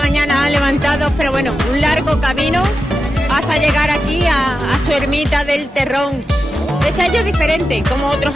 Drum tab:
CC |----------------|----------------|----------------|x---------------|
HH |xx-xxx-xxx-xxx-x|xx-xxx-xxx-xxx-x|xx-xxx-x--------|xxoxxxoxxxoxxxox|
SH |----------------|----------------|xxxxxxxx--------|xxxxxxxxxxxxxxxx|
CP |----x-------x---|----x-------x---|----x-x---------|----x-------x---|
SD |----o-------o---|----o-------o---|----o---o-------|----o-------o---|
BD |o---o---o---o---|o---o---o---o---|o---o---o-------|o---o---o---o---|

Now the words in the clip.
mañana han levantado, pero bueno, un largo camino hasta llegar aquí a, a su ermita del Terrón. Este año es diferente, como otros